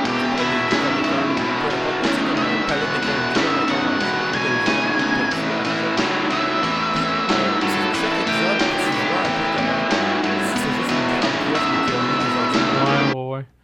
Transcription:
<<
  \new Staff \with { instrumentName = "Lead electric guitar" } { \time 4/4 \key a \major \tempo 4 = 91 g'8 e'2 r4 e''8 | fis''4 e''8 fis''4 gis''8 gis''4 | r4. e''2 a'8 | b'16 a'16 g'2. r8 |
r4. e''2 g'8 | }
  \new Staff \with { instrumentName = "Distorted electric guitar" } { \clef bass \time 4/4 \key a \major <e, b,>8 <e, b,>8 <e, cis>8 <e, cis>8 <e, b,>8 <e, b,>8 <e, cis>8 <e, cis>8 | <e, b,>8 <e, b,>8 <e, cis>8 <e, cis>8 <e, b,>8 <e, b,>8 <e, cis>8 <e, cis>8 | <a, e>8 <a, e>8 <a, fis>8 <a, fis>8 <a, e>8 <a, e>8 <a, fis>8 <a, fis>8 | <a, e>8 <a, e>8 <a, fis>8 <a, fis>8 <a, e>8 <a, e>8 <a, fis>8 <a, fis>8 |
<e, b,>8 <e, b,>8 <e, cis>8 <e, cis>8 <e, b,>8 <e, b,>8 <e, cis>8 <e, cis>8 | }
  \new Staff \with { instrumentName = "Fingered electric bass" } { \clef bass \time 4/4 \key a \major e,,8 e,,8 gis,,8 gis,,8 b,,8 b,,8 d,8 d,8 | e,,8 e,,8 gis,,8 gis,,8 b,,8 b,,8 d,8 d,8 | a,,8 a,,8 cis,8 cis,8 e,8 e,8 g,8 g,8 | a,,8 a,,8 cis,8 cis,8 e,8 e,8 g,8 g,8 |
e,,8 e,,8 gis,,8 gis,,8 b,,8 b,,8 d,8 d,8 | }
  \new DrumStaff \with { instrumentName = "Drums" } \drummode { \time 4/4 <bd cymr>8 cymr8 <cymr sn>8 cymr8 <bd cymr>8 <bd cymr>8 <cymr sn>8 cymr8 | <bd cymr>8 cymr8 <cymr sn>8 cymr8 <bd cymr>8 <bd cymr>8 <cymr sn>8 cymr16 bd16 | <bd cymr>8 cymr8 <cymr sn>8 cymr8 <bd cymr>8 <bd cymr>8 <cymr sn>8 cymr8 | <bd cymr>8 cymr8 <cymr sn>8 cymr8 <bd cymr>8 <bd cymr>8 <cymr sn>8 cymr16 bd16 |
<bd cymr>8 cymr8 <cymr sn>8 cymr8 <bd cymr>8 <bd cymr>8 <cymr sn>8 cymr8 | }
>>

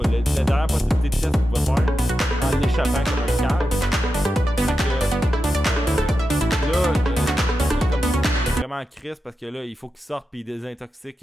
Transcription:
<<
  \new Staff \with { instrumentName = "Synth pluck" } { \time 4/4 \key b \minor \tempo 4 = 139 r1 | b16 cis'16 b16 fis'16 b'16 b16 cis'16 d'16 fis'16 b'16 b16 cis'16 d'16 fis'16 b'16 b16 | b16 d'16 b16 b'16 d''16 b16 d'16 g'16 b'16 d''16 b16 d'16 g'16 b'16 d''16 b16 | d'16 e'16 d'16 d''16 e''16 d'16 e'16 a'16 d''16 e''16 d'16 e'16 a'16 d''16 e''16 d'16 |
b16 cis'16 b16 fis'16 b'16 b16 cis'16 d'16 fis'16 b'16 b16 cis'16 d'16 fis'16 b'16 b16 | }
  \new Staff \with { instrumentName = "Analog synth bass" } { \clef bass \time 4/4 \key b \minor r8 d,16 d,16 r8 d,16 d,,16 r8 d,,16 d,16 r8 d,16 d,16 | r8 b,,16 b,,16 r8 b,,16 fis,,16 r8 b,,16 a,,16 r8 b,,16 b,,16 | r8 g,,16 g,,16 r8 g,,16 g,16 r8 g,,16 d,,16 r8 g,,16 g,,16 | r8 d,16 d,16 r8 d,16 d,,16 r8 d,16 a,,16 r8 d,16 d,16 |
r8 d,16 d,16 r8 d,16 d,,16 r8 d,16 d,16 r8 d,,16 d,16 | }
  \new DrumStaff \with { instrumentName = "Drums" } \drummode { \time 4/4 <hh bd>8 hho16 hh16 <hh bd>8 hho16 hh16 <hh bd>8 hho16 hh16 <hh bd>8 hho16 hh16 | <hh bd>16 ss16 hho16 hh16 <hc hh bd>16 ss16 hho16 <hh ss>16 <hh bd>8 hho16 hh16 <hc hh bd>16 ss16 hho16 hh16 | <hh bd>16 ss16 hho16 <hc hh>16 <hc hh bd>16 ss16 hho16 <hh ss>16 <hh bd>8 hho16 hh16 <hc hh bd>8 hho16 hh16 | <hh bd>16 ss16 hho16 hh16 <hc hh bd>16 ss16 hho16 <hh ss>16 <hh bd>8 hho16 hh16 <hc hh bd>16 ss16 hho16 hh16 |
<hh bd>16 ss16 hho16 <hc hh>16 <hc hh bd>16 ss16 hho16 <hh ss>16 <hh bd>8 hho16 hh16 <hc hh bd>8 hho16 hh16 | }
>>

